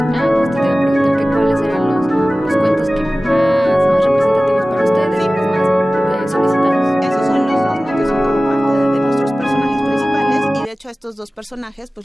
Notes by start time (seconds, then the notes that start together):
0.00 B4
0.18 C#1 C#2 E4 C#5
0.37 E1 E2
0.57 F#1 F#2 C#4 D#5
0.95 G#1 G#2 C#5
1.15 B4
1.34 A1 A2 A4
1.53 G#4
1.72 B1 B2 D#4 F#4
2.10 F#1 F#2 A4
2.30 B4
2.49 A1 A2 C#5
2.68 G#1 G#2
2.88 D#5
3.06 F#1 F#2
3.25 E1 E2 E4 C#5
3.65 G#1 G#2 F#4
3.84 F#1 F#2
4.02 E1 E2 G#4
4.20 A4
4.40 G#4
4.60 F#4
4.78 A1 A2 F#3 A4 C#5
5.16 G#1 G#2 E5
5.36 D#5
5.56 F#1 F#2 C#5
5.94 G#1 G#2 B4
6.33 A1 A2 C#4 F#4 A4
6.54 C#5
6.72 B1 B2 D#5
7.11 C#2 C#3 A3 E5
7.31 B3
7.50 A1 A2 C#4 F#5
7.69 D#4
7.88 C#2 C#3 E4 G#4 E5
8.08 F#4
8.28 E4
8.46 D#4
8.65 C#4
9.03 B3
9.42 G#1 G#2 C4 G#4 G#5
9.82 C#4
10.01 D#4
10.21 C4
10.40 C#4
10.60 D#4